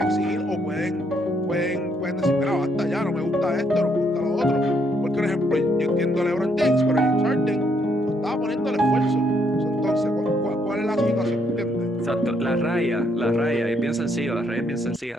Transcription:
Already playing: F#3
0.01 G#2 F#5
0.26 D#4
0.51 F#3
0.76 D#3
1.00 D#4
1.11 C#5
1.26 F#3
1.50 D#3 C5
1.75 D#4
2.00 F#3
2.23 C#3 C#5
2.50 F4
2.74 G#3
2.99 F3
3.23 F4
3.33 C#5
3.48 G#3
3.70 F3 D#5
3.95 F4
4.20 G#3
4.41 C#3 F5
4.68 F4
4.92 G#3
5.17 F3
5.41 F4
5.51 A#4
5.66 G#3
5.88 F3 C5
6.14 F4
6.38 G#3
6.60 C3 D#5
6.87 D#4
6.97 F#5
7.12 G#3
7.36 D#3
7.61 D#4
7.83 G#3
8.07 D#3
8.32 D#4
8.57 G#3
8.79 C3 G#5
9.06 D#4
9.29 G#3
9.53 D#3
9.78 D#4
9.88 D#5
10.02 G#3
10.26 D#3 C5
10.51 D#4
10.75 G#3
10.97 A#2 C#5
11.25 F4
11.49 A#3
11.74 F3
11.99 F4
12.09 C#5
12.22 A#3
12.46 F3 C5
12.74 F4
12.99 A#3
13.23 A#2 A#4
13.51 F4
13.78 A#3
14.05 F3
14.31 F4
14.57 A#3
14.84 F3

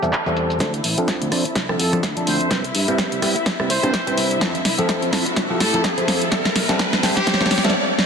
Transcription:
Already playing: A4 A5
0.02 E2 G3 C4 E4 A4, closed hi-hat, shaker
0.13 clap, closed hi-hat, shaker
0.26 E2 G3 C4 E4 A4, closed hi-hat, shaker
0.37 closed hi-hat
0.50 closed hi-hat, shaker
0.60 D2 F3 C4 D4 E4 A4 E5, kick, snare, closed hi-hat, riser
0.74 closed hi-hat
0.84 A1, open hi-hat
0.97 F3 C4 D4 A4, closed hi-hat
1.08 kick, snare, closed hi-hat
1.21 D2, closed hi-hat
1.31 F3 C4 D4 A4, cross-stick, open hi-hat
1.45 closed hi-hat
1.55 C2, kick, snare, closed hi-hat
1.69 F3 C4 D4 A4, cross-stick
1.79 F2 A4, open hi-hat
1.92 F3 C4 D4 A4, cross-stick, closed hi-hat
2.03 D2, kick, snare, closed hi-hat
2.16 F3 C4 D4 A4, closed hi-hat
2.27 D2 C5, open hi-hat
2.41 closed hi-hat
2.50 C2 G3 C4 E4 B4, kick, snare, closed hi-hat
2.64 closed hi-hat
2.75 G2, open hi-hat
2.88 G3 C4 E4 B4, closed hi-hat
2.98 kick, snare, closed hi-hat
3.12 C2, closed hi-hat
3.22 G3 C4 E4 B4, cross-stick, open hi-hat
3.36 closed hi-hat
3.46 kick, snare, closed hi-hat
3.59 C2 G3 C4 E4 B4, cross-stick
3.70 C5, open hi-hat
3.83 G2 G3 C4 E4 B4, cross-stick, closed hi-hat
3.94 kick, snare, closed hi-hat
4.07 G3 C4 E4 B4, closed hi-hat
4.18 C2, open hi-hat
4.31 closed hi-hat
4.41 F2 F3 C4 E4 A4, kick, snare, closed hi-hat
4.55 closed hi-hat
4.65 C2, snare, open hi-hat
4.78 F3 C4 E4 A4, closed hi-hat
4.89 kick, snare, closed hi-hat
5.02 F2, closed hi-hat
5.12 F3 C4 E4 A4, snare, open hi-hat
5.26 closed hi-hat
5.36 C2, kick, snare, closed hi-hat
5.50 F3 C4 E4 A4
5.60 A2 A4, snare, open hi-hat
5.73 F3 C4 E4 A4, closed hi-hat
5.84 F2, kick, snare, closed hi-hat
5.97 F3 C4 E4 A4, closed hi-hat
6.08 F2, snare, open hi-hat
6.22 closed hi-hat
6.31 E2 G3 C4 E4 A4, kick, snare, closed hi-hat
6.45 snare, closed hi-hat
6.56 B1, snare, open hi-hat
6.69 G3 C4 E4 A4, snare, closed hi-hat
6.79 kick, snare, closed hi-hat
6.93 E2, snare, closed hi-hat
7.03 G3 C4 E4 A4, snare, open hi-hat
7.17 G4, snare, closed hi-hat
7.27 kick, snare, closed hi-hat
7.34 snare
7.40 E2 G3 C4 E4 A4, snare
7.46 snare
7.51 snare, open hi-hat
7.58 snare
7.64 B1 G3 C4 E4 A4, snare, closed hi-hat
7.70 snare
7.99 snare

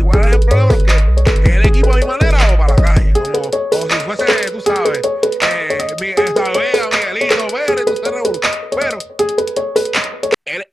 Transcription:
Already playing: G#1
0.13 G#1 G#4, kick, closed hi-hat
0.23 closed hi-hat
0.32 B4, closed hi-hat
0.42 closed hi-hat
0.51 G#2 C#5, closed hi-hat
0.70 G#1 B4, kick, open hi-hat
0.80 closed hi-hat
0.89 D#5, clap, closed hi-hat
0.98 closed hi-hat
1.08 B1
1.17 C#5, closed hi-hat
1.26 G#1 B4, kick, clap, closed hi-hat
1.36 closed hi-hat
1.46 G#1, kick, closed hi-hat
1.64 G#1 G#4, kick, closed hi-hat
1.74 closed hi-hat
1.83 B4, closed hi-hat
1.93 closed hi-hat
2.02 C#5, closed hi-hat
2.21 G#1 B4, kick, closed hi-hat
2.31 closed hi-hat
2.40 D#5, clap, closed hi-hat
2.49 closed hi-hat
2.68 C#5, closed hi-hat
2.78 G#1 D#5, kick, closed hi-hat
2.87 closed hi-hat
2.97 G#1, kick, closed hi-hat
3.15 G#4, closed hi-hat
3.25 closed hi-hat
3.34 B4, closed hi-hat
3.44 closed hi-hat
3.53 C#5, closed hi-hat
3.72 B4, open hi-hat
3.81 closed hi-hat
3.91 D#5, clap, closed hi-hat
4.00 closed hi-hat
4.19 C#5, closed hi-hat
4.28 B4, clap, closed hi-hat
4.33 closed hi-hat
4.38 closed hi-hat
4.43 closed hi-hat
4.47 closed hi-hat
4.66 G#4, closed hi-hat
4.76 closed hi-hat
4.85 B4, closed hi-hat
4.95 closed hi-hat
5.04 C#5, closed hi-hat
5.23 B4, closed hi-hat
5.32 closed hi-hat
5.42 D#5, clap, closed hi-hat
5.51 closed hi-hat
5.70 C#5, closed hi-hat
5.79 D#5, closed hi-hat
5.89 closed hi-hat
5.98 closed hi-hat
6.17 G#4, closed hi-hat
6.27 closed hi-hat
6.36 B4, closed hi-hat
6.45 closed hi-hat
6.54 C#5, closed hi-hat
6.74 B4, open hi-hat
6.83 closed hi-hat
6.92 D#5, clap, closed hi-hat
7.02 closed hi-hat
7.21 C#5, closed hi-hat
7.30 B4, clap, closed hi-hat
7.40 closed hi-hat
7.49 closed hi-hat
7.68 G#4, closed hi-hat
7.78 closed hi-hat
7.87 B4, closed hi-hat
7.96 closed hi-hat
8.05 C#5, closed hi-hat
8.25 B4, closed hi-hat
8.34 closed hi-hat
8.44 D#5, clap, closed hi-hat
8.53 closed hi-hat
8.72 C#5, closed hi-hat
8.81 D#5, closed hi-hat
8.91 closed hi-hat
9.00 closed hi-hat
9.19 G#4, closed hi-hat
9.29 closed hi-hat
9.38 B4, closed hi-hat
9.48 closed hi-hat
9.56 C#5, closed hi-hat
9.76 B4, open hi-hat
9.85 closed hi-hat
9.95 D#5, clap, closed hi-hat
10.04 closed hi-hat
10.23 C#5, closed hi-hat

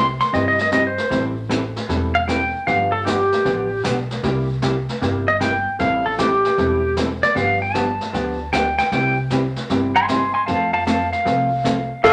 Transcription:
Already playing: C2
0.20 C6, snare
0.32 G2 C3 G3 C4 E4 G4 D#5, brush sweep, kick, snare
0.48 D#5
0.59 D#5, snare
0.72 C3 G3 C4 E4 G4 D#5, kick, snare, hi-hat pedal
0.87 C5
0.98 snare
1.10 A1 E3 G3 C4 E4 A4, brush sweep, kick, snare
1.49 E3 G3 C4 E4 A4, kick, snare, hi-hat pedal
1.76 snare
1.89 E1 E3 G3 C4 E4 A4, brush sweep, kick, snare
2.15 F5
2.28 E3 G3 C4 E4 A4 G5, kick, snare, hi-hat pedal
2.67 G1 D3 F3 B3 D4 G4 F5, brush sweep, kick, snare
2.92 A4
3.05 D3 F3 B3 D4 G4, kick, snare, hi-hat pedal
3.32 snare
3.45 A1 D3 F3 B3 D4 G4, brush sweep, kick, snare
3.84 B1 D3 F3 B3 D4 G4, kick, snare, hi-hat pedal
4.11 snare
4.23 C2 C3 G3 A#3 E4 G4, brush sweep, kick, snare
4.62 C3 G3 A#3 E4 G4, kick, snare, hi-hat pedal
4.89 snare
5.02 G1 C3 G3 A#3 E4 G4, brush sweep, kick, snare
5.28 D#5
5.40 C3 G3 A#3 E4 G4 G5, kick, snare, hi-hat pedal
5.79 A1 E3 G3 C4 E4 A4 F5, brush sweep, kick, snare
6.06 A4
6.18 E3 G3 C4 E4 G4 A4, kick, snare, hi-hat pedal
6.45 snare
6.58 E1 E3 G3 C4 E4 A4, brush sweep, kick, snare
6.97 E3 G3 C4 E4 A4, kick, snare, hi-hat pedal
7.23 D5, snare
7.35 G1 D3 F3 B3 D4 G4 F5, brush sweep, kick, snare
7.62 G5
7.74 D3 F3 B3 D4 G4 A5, kick, snare, hi-hat pedal
8.01 snare
8.13 D2 D3 F3 B3 D4 G4, brush sweep, kick, snare
8.53 D3 F3 B3 D4 G4 G5, kick, snare, hi-hat pedal
8.78 G5, snare
8.92 C2 C3 G3 C4 E4 G4 G5, brush sweep, kick, snare
9.30 C3 G3 C4 E4 G4, kick, snare, hi-hat pedal
9.56 snare
9.69 G1 C3 G3 C4 E4 G4, brush sweep, kick, snare
9.96 G#5 C6
10.08 C3 G3 C4 E4 G4 C6, kick, snare, hi-hat pedal
10.34 G#5 C6
10.46 F2 F3 A3 C4 F4 A4 F5 A5, brush sweep, kick, snare
10.73 F5 A5
10.87 F3 A3 C4 F4 A4 F5 A5, kick, snare, hi-hat pedal
11.13 F5, snare
11.25 C2 F3 A3 C4 F4 A4, brush sweep, kick, snare
11.64 F3 A3 C4 F4 A4, kick, snare, hi-hat pedal
12.03 F1 F3 C4 D4 A4 F5, brush sweep, kick, snare

